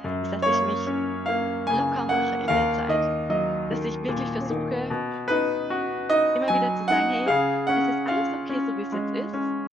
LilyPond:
<<
  \new Staff \with { instrumentName = "Grand piano" } { \time 3/4 \key fis \major \tempo 4 = 75 << { r8 cis''4 eis''8 gis''8 fis''8 | eis''8 dis''8 dis''4 r4 | r8 b'4 dis''8 gis''8 fis''8 | eis''8 fis''8 eis''4 r4 | } \\ { r2. | ais'4. r4. | r2. | gis'4. r4. | } >> }
  \new Staff \with { instrumentName = "Grand piano" } { \time 3/4 \key fis \major fis,8 ais8 cis'8 ais8 cis8 ais8 | dis,8 dis8 fis8 dis8 ais,8 dis8 | b,8 dis'8 fis'8 dis'8 fis8 dis'8 | cis8 cis'8 eis'8 cis'8 gis8 cis'8 | }
>>